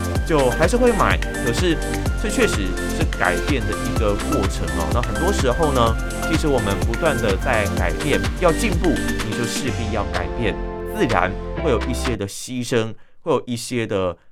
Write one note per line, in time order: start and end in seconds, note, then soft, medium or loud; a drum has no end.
0.00 0.13 F2 loud
0.00 0.12 A3 medium
0.00 0.13 A3 medium
0.00 0.11 C4 medium
0.00 0.12 C4 medium
0.00 0.12 F4 medium
0.00 0.13 F4 medium
0.00 0.12 C5 medium
0.00 0.12 D5 medium
0.00 0.12 D6 medium
0.00 closed hi-hat soft
0.04 shaker medium
0.15 0.49 G1 loud
0.15 0.48 A#3 medium
0.15 2.04 A#3 medium
0.15 0.48 D4 medium
0.15 2.04 D4 medium
0.15 0.48 G4 medium
0.15 2.04 G4 medium
0.15 0.48 D5 medium
0.15 0.48 G5 medium
0.15 0.48 G6 medium
0.15 kick loud
0.15 closed hi-hat medium
0.15 shaker medium
0.27 closed hi-hat soft
0.27 shaker soft
0.39 clap medium
0.39 open hi-hat loud
0.39 ride medium
0.51 0.84 G1 loud
0.51 0.84 A#3 loud
0.51 0.84 D4 medium
0.51 0.84 G4 medium
0.51 0.84 D5 medium
0.51 0.84 G5 loud
0.51 0.84 G6 loud
0.51 closed hi-hat soft
0.51 shaker medium
0.63 kick loud
0.63 clap loud
0.63 closed hi-hat medium
0.63 shaker medium
0.75 closed hi-hat soft
0.75 shaker soft
0.87 1.20 G1 loud
0.87 1.20 A#3 medium
0.87 1.20 D4 medium
0.87 1.20 G4 medium
0.87 1.20 D5 medium
0.87 1.20 A#5 medium
0.87 1.20 A#6 medium
0.87 open hi-hat loud
0.87 ride medium
0.99 closed hi-hat soft
0.99 shaker medium
1.10 kick loud
1.10 closed hi-hat medium
1.10 shaker medium
1.22 1.32 G1 loud
1.22 1.32 A#3 medium
1.22 1.32 D4 medium
1.22 1.32 G4 medium
1.22 1.32 D5 medium
1.22 1.32 G5 loud
1.22 1.32 G6 loud
1.22 finger snap medium
1.22 closed hi-hat soft
1.22 shaker soft
1.34 1.44 G1 loud
1.34 1.44 A#3 medium
1.34 1.44 D4 medium
1.34 1.44 G4 medium
1.34 1.44 D5 medium
1.34 1.44 A5 medium
1.34 1.44 A6 medium
1.34 open hi-hat loud
1.34 ride medium
1.46 1.68 G1 medium
1.46 1.63 A#3 loud
1.46 1.63 D4 loud
1.46 1.63 G4 medium
1.46 1.63 D5 medium
1.46 1.63 A5 loud
1.46 1.63 A6 loud
1.46 closed hi-hat soft
1.46 shaker medium
1.58 kick loud
1.58 clap loud
1.58 closed hi-hat medium
1.58 shaker medium
1.70 2.03 G1 medium
1.70 2.03 A#3 medium
1.70 2.03 D4 medium
1.70 2.03 G4 medium
1.70 2.03 D5 medium
1.70 2.03 G5 medium
1.70 2.03 G6 medium
1.70 closed hi-hat soft
1.70 shaker soft
1.82 open hi-hat loud
1.82 ride medium
1.94 finger snap medium
1.94 closed hi-hat soft
1.94 shaker medium
2.06 2.39 F1 loud
2.06 3.94 A3 medium
2.06 2.39 A3 medium
2.06 7.73 C4 medium
2.06 2.39 C4 medium
2.06 3.94 F4 medium
2.06 2.39 F4 medium
2.06 2.39 C5 medium
2.06 2.39 F5 medium
2.06 2.39 F6 medium
2.06 kick loud
2.06 closed hi-hat medium
2.06 shaker medium
2.18 closed hi-hat soft
2.18 shaker soft
2.29 open hi-hat loud
2.29 ride medium
2.41 2.75 F1 loud
2.41 2.74 A3 medium
2.41 2.74 C4 medium
2.41 2.74 F4 medium
2.41 2.74 C5 medium
2.41 2.74 F5 loud
2.41 2.74 F6 loud
2.41 closed hi-hat soft
2.41 shaker medium
2.53 kick loud
2.53 clap loud
2.53 closed hi-hat medium
2.53 shaker medium
2.65 closed hi-hat soft
2.65 shaker soft
2.77 3.11 F1 loud
2.77 3.10 A3 medium
2.77 3.10 C4 medium
2.77 3.10 F4 medium
2.77 3.10 C5 medium
2.77 3.10 A5 medium
2.77 3.10 A6 medium
2.77 open hi-hat medium
2.77 ride medium
2.89 closed hi-hat soft
2.89 shaker medium
3.01 kick loud
3.01 closed hi-hat medium
3.01 shaker medium
3.13 3.22 F1 medium
3.13 3.22 A3 loud
3.13 3.22 C4 medium
3.13 3.22 F4 medium
3.13 3.22 C5 medium
3.13 3.22 F5 loud
3.13 3.22 F6 loud
3.13 finger snap medium
3.13 closed hi-hat soft
3.13 shaker soft
3.25 3.58 F1 loud
3.25 3.58 A3 loud
3.25 3.58 C4 loud
3.25 3.58 F4 loud
3.25 3.58 C5 loud
3.25 3.58 G5 loud
3.25 3.58 G6 loud
3.25 open hi-hat loud
3.25 ride medium
3.37 closed hi-hat soft
3.37 shaker medium
3.49 kick loud
3.49 clap loud
3.49 closed hi-hat medium
3.49 shaker medium
3.60 3.70 F2 loud
3.60 3.70 A3 medium
3.60 3.70 C4 medium
3.60 3.70 F4 medium
3.60 3.70 C5 medium
3.60 3.70 G5 loud
3.60 3.70 G6 loud
3.60 closed hi-hat soft
3.60 shaker soft
3.72 3.94 F1 loud
3.72 3.93 A3 medium
3.72 3.93 C4 medium
3.72 3.93 F4 medium
3.72 3.93 C5 medium
3.72 3.93 D5 medium
3.72 3.93 D6 medium
3.72 open hi-hat medium
3.72 ride medium
3.84 closed hi-hat soft
3.84 shaker medium
3.96 4.29 C2 loud
3.96 5.85 C3 medium
3.96 4.29 C4 medium
3.96 4.29 E4 medium
3.96 5.85 E4 medium
3.96 5.85 G4 medium
3.96 4.29 E5 medium
3.96 4.29 E6 medium
3.96 kick loud
3.96 closed hi-hat loud
3.96 shaker medium
4.08 closed hi-hat soft
4.08 shaker soft
4.20 clap medium
4.20 open hi-hat loud
4.20 ride medium
4.32 4.65 C2 loud
4.32 4.65 G3 medium
4.32 4.65 C4 medium
4.32 4.65 E4 medium
4.32 4.65 C5 medium
4.32 4.65 E5 loud
4.32 4.65 E6 loud
4.32 closed hi-hat soft
4.32 shaker medium
4.44 kick loud
4.44 clap loud
4.44 closed hi-hat loud
4.44 shaker medium
4.56 closed hi-hat soft
4.56 shaker soft
4.68 5.01 C2 loud
4.68 5.01 G3 medium
4.68 5.00 C4 medium
4.68 5.01 E4 medium
4.68 5.01 C5 medium
4.68 5.01 A5 medium
4.68 5.00 A6 medium
4.68 open hi-hat medium
4.68 ride medium
4.80 closed hi-hat soft
4.80 shaker medium
4.91 kick loud
4.91 closed hi-hat medium
4.91 shaker medium
5.03 5.13 C2 loud
5.03 5.13 G3 medium
5.03 5.13 C4 medium
5.03 5.13 E4 medium
5.03 5.13 C5 medium
5.03 5.13 E5 loud
5.03 5.13 E6 loud
5.03 finger snap medium
5.03 closed hi-hat soft
5.03 shaker soft
5.15 5.49 C2 medium
5.15 5.48 G3 loud
5.15 5.48 C4 loud
5.15 5.48 E4 medium
5.15 5.48 C5 medium
5.15 5.48 G5 loud
5.15 5.48 G6 loud
5.15 open hi-hat loud
5.15 ride medium
5.27 closed hi-hat soft
5.27 shaker medium
5.39 kick loud
5.39 clap loud
5.39 closed hi-hat medium
5.39 shaker medium
5.51 5.60 C2 medium
5.51 5.60 G3 medium
5.51 5.60 C4 medium
5.51 5.60 E4 medium
5.51 5.60 C5 medium
5.51 5.60 G5 loud
5.51 5.60 G6 loud
5.51 closed hi-hat soft
5.51 shaker soft
5.63 5.84 C2 loud
5.63 5.84 G3 medium
5.63 5.84 C4 medium
5.63 5.84 E4 medium
5.63 5.84 C5 medium
5.63 5.84 D5 medium
5.63 5.84 D6 medium
5.63 open hi-hat medium
5.63 ride medium
5.75 closed hi-hat soft
5.75 shaker medium
5.87 6.20 F1 loud
5.87 6.20 A3 medium
5.87 7.75 A3 medium
5.87 6.20 C4 medium
5.87 7.75 F4 medium
5.87 6.19 F6 medium
5.87 kick loud
5.87 closed hi-hat loud
5.87 shaker medium
5.98 closed hi-hat soft
5.98 shaker soft
6.10 open hi-hat loud
6.10 ride medium
6.22 6.56 F1 loud
6.22 6.55 A3 medium
6.22 6.55 C4 medium
6.22 6.55 F4 medium
6.22 6.55 C5 medium
6.22 6.55 F5 loud
6.22 6.55 F6 loud
6.22 closed hi-hat soft
6.22 shaker medium
6.34 kick loud
6.34 clap loud
6.34 closed hi-hat loud
6.34 shaker medium
6.46 closed hi-hat soft
6.46 shaker soft
6.58 6.91 F1 medium
6.58 6.91 A3 medium
6.58 6.91 C4 medium
6.58 6.91 F4 medium
6.58 6.91 C5 medium
6.58 6.91 A5 medium
6.58 6.91 A6 medium
6.58 open hi-hat medium
6.58 ride medium
6.70 closed hi-hat soft
6.70 shaker medium
6.82 kick loud
6.82 closed hi-hat loud
6.82 shaker medium
6.94 7.03 F1 loud
6.94 7.03 A3 medium
6.94 7.03 C4 medium
6.94 7.03 F4 medium
6.94 7.03 C5 medium
6.94 7.03 F5 loud
6.94 7.03 F6 loud
6.94 finger snap medium
6.94 closed hi-hat soft
6.94 shaker soft
7.06 7.39 F1 loud
7.06 7.39 A3 loud
7.06 7.39 C4 loud
7.06 7.39 F4 loud
7.06 7.39 C5 medium
7.06 7.39 G5 loud
7.06 7.39 G6 loud
7.06 open hi-hat loud
7.06 ride medium
7.17 closed hi-hat soft
7.17 shaker medium
7.29 kick loud
7.29 clap loud
7.29 closed hi-hat loud
7.29 shaker medium
7.41 7.51 F2 medium
7.41 7.50 A3 medium
7.41 7.50 C4 medium
7.41 7.50 F4 medium
7.41 7.50 C5 medium
7.41 7.51 G5 loud
7.41 7.50 G6 loud
7.41 closed hi-hat soft
7.41 shaker soft
7.53 7.75 F2 medium
7.53 7.74 A3 medium
7.53 7.74 C4 medium
7.53 7.74 F4 medium
7.53 7.74 C5 medium
7.53 7.74 D5 medium
7.53 7.74 D6 medium
7.53 open hi-hat medium
7.53 ride medium
7.65 closed hi-hat soft
7.65 shaker medium
7.77 8.10 G1 loud
7.77 9.66 G3 medium
7.77 9.66 A#3 medium
7.77 8.10 A#3 medium
7.77 9.66 D4 medium
7.77 8.10 D4 medium
7.77 8.10 G4 medium
7.77 8.10 D5 medium
7.77 8.10 G5 medium
7.77 8.10 G6 medium
7.77 kick loud
7.77 closed hi-hat loud
7.77 shaker medium
7.89 closed hi-hat soft
7.89 shaker soft
8.01 clap medium
8.01 open hi-hat loud
8.01 ride medium
8.13 8.46 G1 loud
8.13 8.46 A#3 loud
8.13 8.46 D4 medium
8.13 8.46 G4 medium
8.13 8.46 D5 medium
8.13 8.46 G5 loud
8.13 8.46 G6 loud
8.13 closed hi-hat soft
8.13 shaker medium
8.25 kick loud
8.25 clap loud
8.25 closed hi-hat loud
8.25 shaker medium
8.37 closed hi-hat soft
8.37 shaker soft
8.48 8.82 G1 medium
8.48 8.81 A#3 medium
8.48 8.81 D4 medium
8.48 8.81 G4 medium
8.48 8.81 D5 medium
8.48 8.81 A#5 medium
8.48 8.81 A#6 medium
8.48 open hi-hat medium
8.48 ride medium
8.60 closed hi-hat soft
8.60 shaker medium
8.72 kick loud
8.72 closed hi-hat loud
8.72 shaker medium
8.84 8.94 G1 loud
8.84 8.94 A#3 loud
8.84 8.94 D4 medium
8.84 8.94 G4 medium
8.84 8.94 D5 medium
8.84 8.94 G5 loud
8.84 8.94 G6 loud
8.84 finger snap medium
8.84 closed hi-hat soft
8.84 shaker soft
8.96 9.06 G1 medium
8.96 9.06 A#3 medium
8.96 9.06 D4 medium
8.96 9.06 G4 medium
8.96 9.06 D5 medium
8.96 9.06 A5 medium
8.96 9.06 A6 medium
8.96 snare medium
8.96 open hi-hat loud
8.96 ride medium
9.08 9.20 G1 loud
9.08 9.25 A#3 loud
9.08 9.25 D4 medium
9.08 9.25 G4 medium
9.08 9.25 D5 medium
9.08 9.25 A5 loud
9.08 9.25 A6 loud
9.08 snare medium
9.08 closed hi-hat soft
9.08 shaker medium
9.20 snare medium
9.20 clap loud
9.20 closed hi-hat loud
9.20 shaker medium
9.32 9.65 A#3 medium
9.32 9.65 D4 medium
9.32 9.65 G4 medium
9.32 9.65 D5 medium
9.32 9.65 G5 medium
9.32 9.65 G6 medium
9.32 snare medium
9.32 closed hi-hat soft
9.32 shaker soft
9.44 open hi-hat loud
9.44 ride medium
9.56 snare medium
9.56 closed hi-hat soft
9.56 shaker medium
9.66 11.56 F1 medium
9.66 11.54 F3 medium
9.66 11.55 A3 medium
9.66 11.55 C4 medium
9.66 11.56 F4 medium
9.66 11.56 A4 medium
9.66 12.15 C5 medium
9.66 11.56 A5 medium
9.66 crash medium
9.66 sub drop medium
10.15 clap loud
11.10 clap loud
11.57 12.15 C2 medium
11.57 12.15 E3 medium
11.57 12.15 G3 medium
11.57 12.15 C4 medium
11.57 12.15 E4 medium
11.57 12.15 G4 medium
11.57 12.15 G5 medium
11.82 clap medium
12.06 clap loud